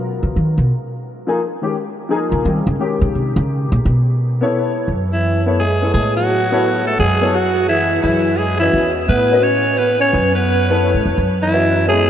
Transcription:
0.00 0.62 F#3 soft
0.00 0.62 B3 soft
0.00 0.62 F4 soft
0.00 0.63 A#4 medium
0.23 0.34 C#3 medium
0.36 0.57 D#3 medium
0.58 0.69 B2 medium
1.27 1.38 F3 medium
1.27 1.38 A#3 medium
1.27 1.38 D#4 medium
1.27 1.39 G#4 medium
1.62 1.73 D#3 medium
1.62 1.73 G#3 soft
1.62 1.74 C#4 soft
1.62 1.74 G4 medium
2.09 2.43 F3 medium
2.09 2.43 A#3 medium
2.09 2.43 D#4 medium
2.09 2.44 G#4 medium
2.32 2.44 C#3 medium
2.44 2.66 D#3 medium
2.44 2.64 G3 soft
2.44 2.65 C4 soft
2.44 2.65 F4 soft
2.44 2.65 A#4 soft
2.67 2.74 C#3 medium
2.79 3.76 D#3 soft
2.79 3.77 G#3 soft
2.79 3.77 C#4 soft
2.79 3.77 G4 medium
3.01 3.14 C#3 medium
3.15 3.36 C3 medium
3.36 3.69 C#3 loud
3.72 3.84 A#2 medium
3.85 4.38 B2 medium
4.41 4.86 B3 medium
4.41 4.87 E4 medium
4.41 4.87 A4 medium
4.41 4.87 C#5 medium
4.88 5.89 F#2 medium
5.12 5.44 E3 medium
5.12 5.45 E4 medium
5.46 5.57 B3 medium
5.46 5.58 E4 medium
5.46 5.58 A4 medium
5.46 5.58 C#5 medium
5.59 5.91 G#3 medium
5.59 5.92 G#4 medium
5.81 6.26 B3 medium
5.81 6.27 E4 medium
5.81 6.27 A4 soft
5.81 6.27 C#5 medium
5.93 6.95 A2 medium
5.93 6.15 G#3 medium
5.93 6.15 G#4 medium
6.16 6.82 F#3 medium
6.16 6.82 F#4 medium
6.51 6.96 B3 medium
6.51 6.97 E4 medium
6.51 6.97 A4 medium
6.51 6.97 C#5 medium
6.86 6.97 A3 medium
6.86 6.98 A4 medium
6.98 8.00 F#2 medium
6.98 7.34 G#3 medium
6.98 7.36 G#4 medium
7.21 7.32 B3 medium
7.21 7.33 E4 medium
7.21 7.33 A4 medium
7.21 7.33 C#5 medium
7.32 7.67 F#3 medium
7.32 7.68 F#4 medium
7.68 8.01 E3 medium
7.68 8.01 E4 medium
8.02 8.69 F#2 medium
8.02 8.39 E3 medium
8.02 8.39 E4 medium
8.38 8.59 G#3 medium
8.38 8.59 G#4 medium
8.59 8.93 E3 medium
8.59 9.06 C#4 soft
8.59 8.93 E4 medium
8.59 9.06 F#4 soft
8.59 9.06 B4 soft
8.59 9.07 D#5 medium
8.73 9.06 E2 medium
9.08 10.09 A2 medium
9.08 9.43 B3 medium
9.08 9.45 B4 medium
9.31 9.42 C#4 medium
9.31 9.42 F#4 medium
9.31 9.43 B4 medium
9.31 9.43 D#5 medium
9.42 9.80 C#4 medium
9.42 9.79 C#5 medium
9.78 9.99 B3 medium
9.78 10.00 B4 medium
10.00 10.33 C#4 medium
10.00 10.33 C#5 medium
10.13 10.91 F#2 medium
10.35 11.01 B3 medium
10.35 11.01 B4 medium
10.70 11.15 B3 medium
10.70 11.15 E4 medium
10.70 11.16 A4 medium
10.70 11.16 C#5 medium
10.94 11.05 G#2 medium
11.06 11.17 F2 medium
11.18 12.10 F#2 medium
11.41 11.85 E3 medium
11.41 11.85 E4 medium
11.52 11.86 C#4 medium
11.52 11.86 F#4 soft
11.52 11.87 B4 soft
11.52 11.87 D#5 medium
11.87 12.10 G#3 medium
11.87 12.08 B3 medium
11.87 12.08 E4 medium
11.87 12.10 G#4 medium
11.87 12.08 A4 soft
11.87 12.08 C#5 medium

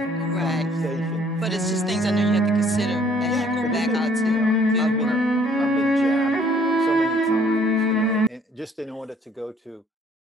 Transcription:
0.00 0.12 C#4 medium
0.11 1.44 E3 medium
1.47 1.91 F#3 medium
1.91 2.77 G#2 medium
1.91 2.81 G#3 medium
2.82 3.72 B3 medium
3.71 5.03 A3 medium
5.03 5.48 B3 medium
5.50 6.33 C#4 medium
6.35 6.41 F#4 soft
6.39 7.29 E4 medium
7.30 8.27 A3 medium

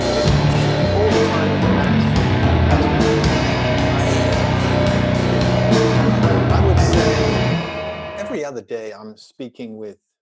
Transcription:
0.00 0.25 B0 medium
0.00 0.16 B1 medium
0.00 0.16 F#2 medium
0.00 crash medium
0.25 0.78 D1 medium
0.25 0.78 D2 medium
0.25 0.79 A2 medium
0.25 0.79 D3 medium
0.25 kick loud
0.55 crash medium
0.79 1.07 B0 medium
0.79 1.07 B1 medium
0.79 1.07 F#2 medium
1.07 1.59 G1 medium
1.07 1.60 G2 medium
1.07 1.60 D3 medium
1.07 1.60 G3 loud
1.07 snare medium
1.60 1.87 B0 loud
1.60 1.87 B1 medium
1.60 1.87 F#2 medium
1.60 mid tom medium
1.88 2.15 D1 medium
1.88 2.14 D2 medium
1.88 2.14 A2 medium
2.15 2.67 B0 medium
2.15 2.68 B1 medium
2.15 2.68 F#2 medium
2.15 2.69 B2 loud
2.15 kick medium
2.43 mid tom medium
2.70 3.21 G1 medium
2.70 3.22 G2 medium
2.70 3.23 D3 medium
2.70 3.23 G3 loud
2.70 floor tom medium
3.00 snare medium
3.22 6.76 B0 medium
3.22 6.79 B1 medium
3.22 6.80 F#2 medium
3.22 kick loud
3.22 crash medium
3.26 6.81 B2 loud
3.78 kick medium
3.78 crash soft
4.07 crash soft
4.33 kick medium
4.33 crash soft
4.60 crash soft
4.87 kick medium
4.87 crash soft
5.14 crash medium
5.41 kick medium
5.41 crash soft
5.71 snare medium
5.96 high tom medium
6.23 mid tom loud
6.50 mid tom loud
6.77 floor tom loud
6.92 7.39 B0 medium
6.92 7.41 B1 medium
6.92 7.43 F#2 loud
6.92 7.43 B2 loud
6.92 kick loud
6.92 crash loud
6.96 snare loud

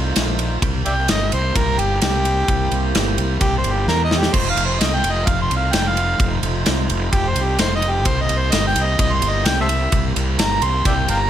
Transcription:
0.00 0.13 C2 medium
0.00 0.60 A3 medium
0.00 0.60 D#4 medium
0.00 0.60 F4 medium
0.00 0.60 C5 medium
0.16 0.57 A#1 medium
0.16 snare loud
0.16 ride loud
0.39 ride medium
0.62 0.83 C2 medium
0.62 4.30 A#3 medium
0.62 4.30 E4 medium
0.62 4.30 G4 medium
0.62 4.30 C5 medium
0.62 kick loud
0.62 ride loud
0.86 1.06 C2 medium
0.86 0.94 D5 medium
0.86 0.92 E5 medium
0.86 1.08 G5 medium
0.86 ride medium
1.08 1.30 G1 medium
1.08 1.32 D#5 loud
1.08 snare loud
1.08 ride loud
1.32 1.53 C2 medium
1.32 1.58 C5 medium
1.32 ride medium
1.56 1.76 C2 medium
1.56 1.80 A#4 medium
1.56 kick loud
1.56 ride medium
1.78 1.99 G1 medium
1.78 2.01 G4 medium
1.78 ride medium
2.02 2.43 C2 medium
2.02 2.92 G4 loud
2.02 snare loud
2.02 ride medium
2.25 ride medium
2.48 2.69 C2 medium
2.48 kick loud
2.48 ride medium
2.72 2.92 C2 medium
2.72 ride medium
2.95 3.15 G1 medium
2.95 snare loud
2.95 ride medium
3.18 3.38 C2 medium
3.18 ride medium
3.41 3.61 C2 medium
3.41 3.56 G4 loud
3.41 kick loud
3.41 ride medium
3.58 3.74 C5 medium
3.64 3.84 G1 medium
3.64 ride medium
3.73 3.87 G4 medium
3.87 4.28 E2 medium
3.87 4.03 A#4 medium
3.87 snare medium
4.05 4.20 D#5 medium
4.11 snare medium
4.18 4.35 G4 medium
4.23 snare medium
4.33 4.54 F1 medium
4.33 8.02 A3 medium
4.33 8.02 D#4 medium
4.33 8.02 F4 medium
4.33 8.02 C5 medium
4.33 4.49 C5 medium
4.33 kick loud
4.33 crash loud
4.50 4.64 F5 medium
4.57 4.77 F1 medium
4.57 ride medium
4.65 4.82 C5 medium
4.80 5.01 C2 medium
4.80 4.97 D#5 medium
4.80 snare loud
4.80 ride loud
4.95 5.13 G5 medium
5.04 5.24 F1 medium
5.04 ride medium
5.11 5.28 D#5 medium
5.27 5.48 F1 medium
5.27 5.41 F5 medium
5.27 kick loud
5.27 ride loud
5.42 5.56 C6 medium
5.51 5.71 C2 medium
5.51 ride medium
5.57 5.75 F5 medium
5.73 6.14 F1 medium
5.73 5.90 G5 medium
5.73 snare loud
5.73 ride loud
5.88 6.34 F5 loud
5.97 ride medium
6.20 6.40 F1 medium
6.20 kick loud
6.20 ride medium
6.43 6.63 F1 medium
6.43 ride medium
6.66 6.87 C2 medium
6.66 snare loud
6.66 ride medium
6.89 7.10 F1 medium
6.89 ride medium
7.13 7.33 F1 medium
7.13 7.29 G4 loud
7.13 kick loud
7.13 ride medium
7.28 7.45 C5 loud
7.36 7.56 C2 medium
7.36 ride medium
7.44 7.59 G4 medium
7.59 8.06 F1 medium
7.59 7.75 C5 medium
7.59 snare loud
7.59 ride medium
7.76 7.93 D#5 loud
7.82 ride medium
7.91 8.08 G4 medium
8.05 8.26 C2 medium
8.05 11.29 A#3 medium
8.05 11.29 E4 medium
8.05 11.29 G4 medium
8.05 11.29 C5 medium
8.05 8.23 C5 loud
8.05 kick loud
8.05 ride loud
8.22 8.39 D#5 loud
8.29 8.50 C2 medium
8.29 ride medium
8.38 8.53 C5 medium
8.52 8.73 G1 medium
8.52 8.67 D#5 medium
8.52 snare loud
8.52 ride loud
8.67 8.85 G5 loud
8.76 8.96 C2 medium
8.76 ride medium
8.83 8.98 D#5 medium
8.99 9.20 C2 medium
8.99 9.15 D#5 medium
8.99 kick loud
8.99 ride loud
9.14 9.31 C6 loud
9.22 9.42 G1 medium
9.22 ride medium
9.30 9.48 D#5 medium
9.45 9.86 C2 medium
9.45 9.60 G5 medium
9.45 snare loud
9.45 ride loud
9.61 9.67 A4 medium
9.61 9.67 C5 medium
9.61 10.06 E5 loud
9.69 ride medium
9.92 10.13 C2 medium
9.92 kick loud
9.92 ride medium
10.16 10.36 C2 medium
10.16 ride medium
10.38 10.59 G1 medium
10.38 10.65 A#5 loud
10.38 snare loud
10.38 ride medium
10.62 10.83 C2 medium
10.62 10.85 C6 loud
10.62 ride medium
10.85 11.06 C2 medium
10.85 10.93 D5 medium
10.85 10.93 E5 medium
10.85 11.09 G5 medium
10.85 kick loud
10.85 ride medium
11.08 11.29 G1 medium
11.08 11.18 F5 medium
11.08 11.18 G5 medium
11.08 11.29 A#5 medium
11.08 ride medium

